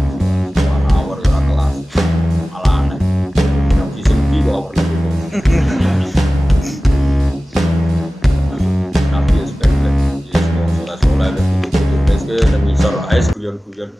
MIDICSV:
0, 0, Header, 1, 3, 480
1, 0, Start_track
1, 0, Key_signature, 4, "minor"
1, 0, Tempo, 698487
1, 1821, Time_signature, 4, 2, 24, 8
1, 9160, End_track
2, 0, Start_track
2, 0, Title_t, "Fingered electric bass"
2, 0, Program_c, 0, 33
2, 138, Note_on_c, 0, 42, 88
2, 283, Note_off_c, 0, 42, 0
2, 379, Note_on_c, 0, 37, 85
2, 670, Note_off_c, 0, 37, 0
2, 859, Note_on_c, 0, 37, 86
2, 1151, Note_off_c, 0, 37, 0
2, 1339, Note_on_c, 0, 40, 88
2, 1631, Note_off_c, 0, 40, 0
2, 1823, Note_on_c, 0, 37, 92
2, 1968, Note_off_c, 0, 37, 0
2, 2062, Note_on_c, 0, 42, 87
2, 2208, Note_off_c, 0, 42, 0
2, 2302, Note_on_c, 0, 37, 91
2, 2593, Note_off_c, 0, 37, 0
2, 2786, Note_on_c, 0, 37, 88
2, 3076, Note_off_c, 0, 37, 0
2, 3270, Note_on_c, 0, 40, 83
2, 3559, Note_off_c, 0, 40, 0
2, 3748, Note_on_c, 0, 37, 90
2, 3892, Note_off_c, 0, 37, 0
2, 3980, Note_on_c, 0, 42, 93
2, 4127, Note_off_c, 0, 42, 0
2, 4221, Note_on_c, 0, 37, 87
2, 4512, Note_off_c, 0, 37, 0
2, 4709, Note_on_c, 0, 37, 92
2, 4998, Note_off_c, 0, 37, 0
2, 5188, Note_on_c, 0, 40, 82
2, 5477, Note_off_c, 0, 40, 0
2, 5665, Note_on_c, 0, 37, 96
2, 5810, Note_off_c, 0, 37, 0
2, 5906, Note_on_c, 0, 42, 90
2, 6050, Note_off_c, 0, 42, 0
2, 6145, Note_on_c, 0, 37, 93
2, 6434, Note_off_c, 0, 37, 0
2, 6622, Note_on_c, 0, 37, 84
2, 6912, Note_off_c, 0, 37, 0
2, 7103, Note_on_c, 0, 40, 86
2, 7392, Note_off_c, 0, 40, 0
2, 7579, Note_on_c, 0, 37, 91
2, 7724, Note_off_c, 0, 37, 0
2, 7821, Note_on_c, 0, 42, 89
2, 7966, Note_off_c, 0, 42, 0
2, 8056, Note_on_c, 0, 37, 87
2, 8347, Note_off_c, 0, 37, 0
2, 8536, Note_on_c, 0, 37, 90
2, 8826, Note_off_c, 0, 37, 0
2, 9014, Note_on_c, 0, 40, 88
2, 9160, Note_off_c, 0, 40, 0
2, 9160, End_track
3, 0, Start_track
3, 0, Title_t, "Drums"
3, 138, Note_on_c, 9, 46, 59
3, 207, Note_off_c, 9, 46, 0
3, 376, Note_on_c, 9, 46, 76
3, 392, Note_on_c, 9, 38, 110
3, 444, Note_off_c, 9, 46, 0
3, 461, Note_off_c, 9, 38, 0
3, 614, Note_on_c, 9, 46, 57
3, 616, Note_on_c, 9, 36, 89
3, 683, Note_off_c, 9, 46, 0
3, 685, Note_off_c, 9, 36, 0
3, 855, Note_on_c, 9, 46, 81
3, 857, Note_on_c, 9, 36, 113
3, 924, Note_off_c, 9, 46, 0
3, 925, Note_off_c, 9, 36, 0
3, 1096, Note_on_c, 9, 46, 54
3, 1164, Note_off_c, 9, 46, 0
3, 1342, Note_on_c, 9, 46, 74
3, 1358, Note_on_c, 9, 38, 111
3, 1410, Note_off_c, 9, 46, 0
3, 1427, Note_off_c, 9, 38, 0
3, 1583, Note_on_c, 9, 46, 53
3, 1651, Note_off_c, 9, 46, 0
3, 1820, Note_on_c, 9, 46, 75
3, 1823, Note_on_c, 9, 36, 114
3, 1888, Note_off_c, 9, 46, 0
3, 1891, Note_off_c, 9, 36, 0
3, 2063, Note_on_c, 9, 46, 54
3, 2132, Note_off_c, 9, 46, 0
3, 2303, Note_on_c, 9, 46, 75
3, 2320, Note_on_c, 9, 38, 113
3, 2372, Note_off_c, 9, 46, 0
3, 2389, Note_off_c, 9, 38, 0
3, 2546, Note_on_c, 9, 36, 87
3, 2549, Note_on_c, 9, 46, 56
3, 2615, Note_off_c, 9, 36, 0
3, 2618, Note_off_c, 9, 46, 0
3, 2787, Note_on_c, 9, 36, 114
3, 2790, Note_on_c, 9, 46, 79
3, 2855, Note_off_c, 9, 36, 0
3, 2859, Note_off_c, 9, 46, 0
3, 3028, Note_on_c, 9, 46, 53
3, 3096, Note_off_c, 9, 46, 0
3, 3266, Note_on_c, 9, 46, 86
3, 3283, Note_on_c, 9, 38, 121
3, 3335, Note_off_c, 9, 46, 0
3, 3352, Note_off_c, 9, 38, 0
3, 3510, Note_on_c, 9, 46, 55
3, 3578, Note_off_c, 9, 46, 0
3, 3748, Note_on_c, 9, 36, 104
3, 3751, Note_on_c, 9, 46, 72
3, 3817, Note_off_c, 9, 36, 0
3, 3820, Note_off_c, 9, 46, 0
3, 3889, Note_on_c, 9, 38, 32
3, 3958, Note_off_c, 9, 38, 0
3, 3992, Note_on_c, 9, 46, 62
3, 4060, Note_off_c, 9, 46, 0
3, 4226, Note_on_c, 9, 46, 77
3, 4242, Note_on_c, 9, 38, 113
3, 4295, Note_off_c, 9, 46, 0
3, 4311, Note_off_c, 9, 38, 0
3, 4465, Note_on_c, 9, 46, 59
3, 4467, Note_on_c, 9, 36, 89
3, 4534, Note_off_c, 9, 46, 0
3, 4535, Note_off_c, 9, 36, 0
3, 4707, Note_on_c, 9, 36, 112
3, 4709, Note_on_c, 9, 46, 77
3, 4775, Note_off_c, 9, 36, 0
3, 4778, Note_off_c, 9, 46, 0
3, 4947, Note_on_c, 9, 46, 55
3, 5016, Note_off_c, 9, 46, 0
3, 5182, Note_on_c, 9, 46, 77
3, 5199, Note_on_c, 9, 38, 115
3, 5251, Note_off_c, 9, 46, 0
3, 5267, Note_off_c, 9, 38, 0
3, 5423, Note_on_c, 9, 46, 54
3, 5492, Note_off_c, 9, 46, 0
3, 5662, Note_on_c, 9, 46, 71
3, 5664, Note_on_c, 9, 36, 113
3, 5731, Note_off_c, 9, 46, 0
3, 5733, Note_off_c, 9, 36, 0
3, 5901, Note_on_c, 9, 46, 53
3, 5970, Note_off_c, 9, 46, 0
3, 6137, Note_on_c, 9, 46, 73
3, 6153, Note_on_c, 9, 38, 105
3, 6206, Note_off_c, 9, 46, 0
3, 6222, Note_off_c, 9, 38, 0
3, 6378, Note_on_c, 9, 46, 58
3, 6381, Note_on_c, 9, 36, 81
3, 6446, Note_off_c, 9, 46, 0
3, 6449, Note_off_c, 9, 36, 0
3, 6620, Note_on_c, 9, 46, 75
3, 6621, Note_on_c, 9, 36, 117
3, 6689, Note_off_c, 9, 46, 0
3, 6690, Note_off_c, 9, 36, 0
3, 6859, Note_on_c, 9, 46, 57
3, 6928, Note_off_c, 9, 46, 0
3, 7096, Note_on_c, 9, 46, 75
3, 7113, Note_on_c, 9, 38, 110
3, 7165, Note_off_c, 9, 46, 0
3, 7181, Note_off_c, 9, 38, 0
3, 7338, Note_on_c, 9, 46, 57
3, 7407, Note_off_c, 9, 46, 0
3, 7576, Note_on_c, 9, 46, 79
3, 7577, Note_on_c, 9, 36, 112
3, 7644, Note_off_c, 9, 46, 0
3, 7646, Note_off_c, 9, 36, 0
3, 7713, Note_on_c, 9, 38, 34
3, 7782, Note_off_c, 9, 38, 0
3, 7813, Note_on_c, 9, 46, 64
3, 7881, Note_off_c, 9, 46, 0
3, 8053, Note_on_c, 9, 46, 80
3, 8070, Note_on_c, 9, 38, 110
3, 8122, Note_off_c, 9, 46, 0
3, 8139, Note_off_c, 9, 38, 0
3, 8297, Note_on_c, 9, 36, 85
3, 8297, Note_on_c, 9, 46, 65
3, 8366, Note_off_c, 9, 36, 0
3, 8366, Note_off_c, 9, 46, 0
3, 8535, Note_on_c, 9, 36, 112
3, 8553, Note_on_c, 9, 38, 64
3, 8604, Note_off_c, 9, 36, 0
3, 8621, Note_off_c, 9, 38, 0
3, 8792, Note_on_c, 9, 38, 70
3, 8861, Note_off_c, 9, 38, 0
3, 9016, Note_on_c, 9, 45, 87
3, 9085, Note_off_c, 9, 45, 0
3, 9132, Note_on_c, 9, 45, 77
3, 9160, Note_off_c, 9, 45, 0
3, 9160, End_track
0, 0, End_of_file